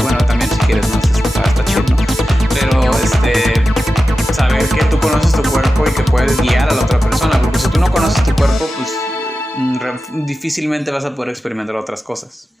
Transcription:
Already playing: E4 A4 A5
0.09 A1 A#3, closed hi-hat
0.20 A3, kick, closed hi-hat, high bongo
0.30 A1 A3, closed hi-hat
0.41 A1 C4, open hi-hat
0.51 A1 E4, closed hi-hat, high bongo
0.62 A3, kick, clap, closed hi-hat
0.72 A1 A3, closed hi-hat, high bongo
0.83 A1 A#3, open hi-hat
0.93 A1 G3, closed hi-hat
1.04 A#3, kick, closed hi-hat, high bongo
1.14 A1 A3, closed hi-hat
1.25 A1 A#3, open hi-hat, high bongo
1.35 A1 A3, closed hi-hat
1.46 A3, kick, clap, closed hi-hat
1.56 A1 A3, closed hi-hat, high bongo
1.67 A1 G3, open hi-hat
1.77 A1 A#3, closed hi-hat, high bongo
1.88 A3, kick, closed hi-hat
1.98 A1 A3, closed hi-hat, high bongo
2.09 A1 C4, open hi-hat
2.19 A1 E4, closed hi-hat, high bongo
2.30 A3, kick, clap, closed hi-hat
2.40 A1 A3, closed hi-hat
2.49 A1 A#3 C5, open hi-hat, high bongo
2.61 A1 G3, closed hi-hat
2.71 A#3, kick, closed hi-hat, high bongo
2.82 A1 A3, closed hi-hat
2.92 A1 A#3, open hi-hat
3.03 A1 A3, closed hi-hat, high bongo
3.13 A3, kick, clap, closed hi-hat
3.24 A1 E4, closed hi-hat, high bongo
3.34 A2 E4, open hi-hat
3.45 A1 A#3, closed hi-hat
3.55 A3, kick, closed hi-hat, high bongo
3.66 A1 A3, closed hi-hat
3.76 A1 C4, open hi-hat, high bongo
3.87 A1 E4, closed hi-hat
3.97 A3, kick, clap, closed hi-hat
4.08 A1 A3, closed hi-hat, high bongo
4.18 A1 A#3, open hi-hat
4.29 A1 G3, closed hi-hat, high bongo
4.39 A#3, kick, closed hi-hat
4.50 A1 A3, closed hi-hat
4.60 A1 A#3, open hi-hat, high bongo
4.71 A1 A3, closed hi-hat
4.81 A3, kick, clap, closed hi-hat, high bongo
4.92 A1 E4, closed hi-hat
5.02 A2 E4, open hi-hat
5.13 A1 A#3, closed hi-hat, high bongo
5.23 A3, kick, closed hi-hat
5.34 A1 A3, closed hi-hat, high bongo
5.44 A1 C4, open hi-hat
5.55 A1 E4, closed hi-hat
5.65 A3, kick, clap, closed hi-hat, high bongo
5.76 A1 A3, closed hi-hat
5.86 A1 A#3, open hi-hat, high bongo
5.97 A1 G3, closed hi-hat
6.07 A#3, kick, closed hi-hat
6.18 A1 A3, closed hi-hat, high bongo
6.28 A1 A#3, open hi-hat
6.39 A1 A3, closed hi-hat, high bongo
6.49 A3, kick, clap, closed hi-hat
6.60 A1 E4, closed hi-hat
6.70 A2 E4, open hi-hat, high bongo
6.81 A1 A#3, closed hi-hat
6.91 A3, kick, closed hi-hat, high bongo
7.02 A1 A3, closed hi-hat
7.12 A1 C4, open hi-hat
7.22 A1 E4, clap, closed hi-hat, high bongo
7.33 A3, kick, clap, closed hi-hat
7.43 A1 A3, closed hi-hat, high bongo
7.54 A1 A#3, open hi-hat
7.64 A1 G3, closed hi-hat
7.75 A#3, kick, open hi-hat, high bongo
7.85 A1 A3, closed hi-hat
7.96 A1 G3, open hi-hat, high bongo
8.06 A1 A3, closed hi-hat
8.17 A#3, kick, clap, closed hi-hat
8.27 A1 C4, closed hi-hat, high bongo
8.38 A1 A3 E4, kick, crash
8.44 A4
8.71 A5

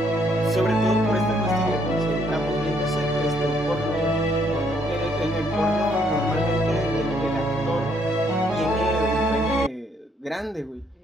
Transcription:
Already playing: A1 A2 E3 C#4 E4 A4 C#5 E5
0.64 A3 A5
1.05 G#3 G#5
1.29 A2
1.34 D4
1.38 F#4
1.43 F#3 A4
1.47 F#3 F#4 D5 F#5
1.68 D3 D5
1.87 E3 E5
2.28 D3 D5
3.75 G#2
3.79 D4
3.84 E4
3.89 E4 B4
3.93 G#1 E3 E5
4.53 C#3 C#5
4.73 D3 D5
5.52 G#3 G#5
5.91 F#3 F#5
6.14 A2
6.18 C#4
6.23 E4
6.27 A4 E5
6.32 A1 A2 E3 C#5 E5
6.70 D3 D5
7.10 C#3 C#5
7.90 E3 E5
8.30 F#3 F#5
8.50 C#3 G#3 G#5
8.56 C#4
8.60 E4
8.65 A3 E4 A4
8.69 C#2 A3 A5
9.49 C#4 C#6

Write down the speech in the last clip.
sobre todo por esta cuestión de que nos educamos viéndose este, porno, güey. En, el porno, normalmente el, el, actor tiene un pene grande, güey.